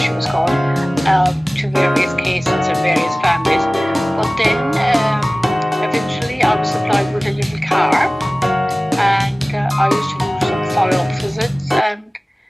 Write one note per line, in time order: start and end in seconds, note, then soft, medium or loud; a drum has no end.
0.00 0.22 B1 loud
0.00 0.22 G#2 medium
0.00 0.23 D#4 medium
0.00 0.23 G#4 medium
0.00 0.23 A#4 medium
0.00 0.23 C#5 medium
0.00 0.25 F5 medium
0.00 0.25 G#5 medium
0.26 0.44 C2 medium
0.26 0.74 D#5 medium
0.26 0.74 F#5 medium
0.26 kick loud
0.26 snare soft
0.26 closed hi-hat medium
0.47 0.72 C#2 loud
0.47 1.22 C#3 medium
0.47 1.11 C#4 medium
0.47 1.11 F4 medium
0.47 1.11 G#4 medium
0.47 1.12 C5 medium
0.47 0.55 E5 medium
0.47 kick loud
0.47 closed hi-hat medium
0.54 1.15 F5 medium
0.76 0.94 F2 loud
0.76 snare soft
0.76 closed hi-hat medium
0.97 1.39 D#2 medium
0.97 snare loud
0.97 closed hi-hat medium
1.26 kick loud
1.26 closed hi-hat medium
1.47 1.89 C#2 loud
1.47 kick loud
1.47 closed hi-hat loud
1.75 2.21 C#4 medium
1.75 2.21 F4 medium
1.75 2.21 G#4 medium
1.75 2.21 C5 medium
1.75 2.21 D#5 medium
1.75 closed hi-hat medium
1.96 2.21 E1 loud
1.96 snare loud
1.96 closed hi-hat loud
2.25 2.43 F1 loud
2.25 kick loud
2.25 snare soft
2.25 closed hi-hat medium
2.46 2.70 F#1 loud
2.46 3.10 D#4 medium
2.46 3.10 F#4 medium
2.46 3.10 A4 medium
2.46 3.10 C#5 medium
2.46 2.53 F5 medium
2.46 kick loud
2.46 closed hi-hat medium
2.52 3.13 F#5 loud
2.74 2.92 G#1 loud
2.74 snare soft
2.74 closed hi-hat medium
2.96 3.20 A1 loud
2.96 3.23 A5 medium
2.96 3.23 C6 medium
2.96 snare loud
2.96 closed hi-hat medium
3.24 3.42 F1 medium
3.24 3.72 A5 medium
3.24 3.71 C#6 medium
3.24 kick loud
3.24 closed hi-hat medium
3.45 3.87 G1 loud
3.45 4.20 G2 medium
3.45 3.68 E4 medium
3.45 3.68 G4 medium
3.45 3.68 A#4 medium
3.45 3.68 C#5 medium
3.45 3.68 G5 loud
3.45 kick loud
3.45 closed hi-hat loud
3.74 4.20 E4 medium
3.74 4.20 G4 medium
3.74 4.20 A#4 medium
3.74 4.20 C#5 medium
3.74 3.95 G5 loud
3.74 closed hi-hat medium
3.95 4.19 F#1 medium
3.95 4.23 G5 medium
3.95 4.22 A#5 medium
3.95 snare loud
3.95 closed hi-hat medium
4.23 4.41 G1 medium
4.23 4.71 A#5 medium
4.23 4.71 C#6 medium
4.23 kick loud
4.23 snare soft
4.23 closed hi-hat medium
4.44 4.69 G#1 loud
4.44 5.19 G#2 medium
4.44 5.09 G#4 medium
4.44 5.09 C#5 medium
4.44 5.09 F5 loud
4.44 kick loud
4.44 closed hi-hat medium
4.73 4.91 C2 loud
4.73 snare soft
4.73 closed hi-hat medium
4.94 5.18 C#2 loud
4.94 5.22 C6 medium
4.94 5.22 D#6 medium
4.94 snare loud
4.94 closed hi-hat medium
5.22 5.41 A#1 medium
5.22 5.70 A#5 medium
5.22 5.70 C#6 medium
5.22 kick loud
5.22 closed hi-hat medium
5.43 5.86 G#1 loud
5.43 6.18 G#2 medium
5.43 5.66 D#4 medium
5.43 5.66 F#4 medium
5.43 5.66 G#4 medium
5.43 5.66 C5 medium
5.43 5.67 F#5 loud
5.43 kick loud
5.43 closed hi-hat loud
5.71 6.18 D#4 medium
5.71 6.18 F#4 medium
5.71 6.18 G#4 medium
5.71 6.18 C5 medium
5.71 6.18 F#5 medium
5.71 closed hi-hat medium
5.93 6.17 F#1 medium
5.93 snare loud
5.93 closed hi-hat medium
6.22 6.40 G1 medium
6.22 kick loud
6.22 snare soft
6.22 closed hi-hat medium
6.43 6.67 G#1 loud
6.43 7.17 G#2 medium
6.43 7.07 D#4 medium
6.43 7.07 F#4 medium
6.43 7.07 G#4 medium
6.43 7.07 C#5 medium
6.43 7.07 F#5 medium
6.43 kick loud
6.43 closed hi-hat medium
6.71 6.89 A#1 medium
6.71 snare soft
6.71 closed hi-hat medium
6.92 7.17 C2 medium
6.92 snare loud
6.92 closed hi-hat medium
7.21 7.39 C#2 loud
7.21 kick loud
7.21 closed hi-hat medium
7.42 7.92 G#1 loud
7.42 kick loud
7.42 closed hi-hat loud
7.71 8.17 D#4 medium
7.71 8.17 F#4 medium
7.71 8.17 G#4 medium
7.71 8.17 C#5 medium
7.71 8.17 F#5 medium
7.71 closed hi-hat medium
7.92 8.16 E1 loud
7.92 8.20 G#5 medium
7.92 8.20 C6 medium
7.92 snare loud
7.92 closed hi-hat medium
8.21 8.39 F1 loud
8.21 8.69 A#5 medium
8.21 8.68 C#6 medium
8.21 kick loud
8.21 snare soft
8.21 closed hi-hat medium
8.42 8.66 F#1 loud
8.42 9.06 F#4 medium
8.42 9.06 A#4 medium
8.42 9.06 C#5 medium
8.42 9.06 F5 medium
8.42 9.06 F#5 medium
8.42 kick loud
8.42 closed hi-hat medium
8.70 8.88 G#1 medium
8.70 snare soft
8.70 closed hi-hat medium
8.92 9.16 A#1 loud
8.92 snare loud
8.92 closed hi-hat medium
9.20 9.38 C2 medium
9.20 kick loud
9.20 closed hi-hat medium
9.41 9.84 C#2 loud
9.41 kick loud
9.41 closed hi-hat loud
9.70 9.91 C6 medium
9.70 9.91 D#6 medium
9.70 closed hi-hat medium
9.91 10.16 F#1 medium
9.91 10.19 A#5 medium
9.91 10.19 C#6 medium
9.91 snare loud
9.91 closed hi-hat medium
10.20 10.38 G1 loud
10.20 10.47 F#5 medium
10.20 10.68 A#5 medium
10.20 kick loud
10.20 snare soft
10.20 closed hi-hat medium
10.41 10.66 G#1 loud
10.41 11.16 G#2 medium
10.41 11.06 D#4 medium
10.41 11.06 F#4 medium
10.41 11.06 G#4 medium
10.41 11.06 C5 medium
10.41 10.49 F5 medium
10.41 kick loud
10.41 closed hi-hat medium
10.48 11.09 F#5 loud
10.70 10.89 A#1 loud
10.70 snare soft
10.70 closed hi-hat medium
10.92 11.16 C2 medium
10.92 snare loud
10.92 closed hi-hat medium
11.20 11.38 G#1 medium
11.20 kick loud
11.20 closed hi-hat medium
11.41 11.82 F#1 loud
11.41 kick loud
11.41 closed hi-hat loud
11.70 11.82 D#4 medium
11.70 11.82 F#4 medium
11.70 11.82 G#4 medium
11.70 11.82 C5 medium
11.70 11.82 F#5 medium
11.70 closed hi-hat medium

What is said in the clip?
she was called, um, to various cases and various families. But then um, eventually, I was supplied with a little car, and uh, I used to do some follow up visits, and